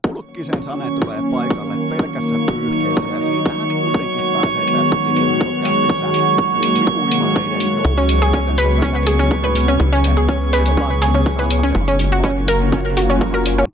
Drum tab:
HH |--o---o---o---o-|--o---oo--o---o-|--o---o---o---o-|--o---oo--o---o-|
BD |o---o---o---o---|o---o---o---o---|o---o---o---o---|o---o---o---o---|

HH |--o---o---o---o-|--o---oo--o---o-|--o---o---o---o-|
BD |o---o---o---o---|o---o---o---o---|o---o---o---o---|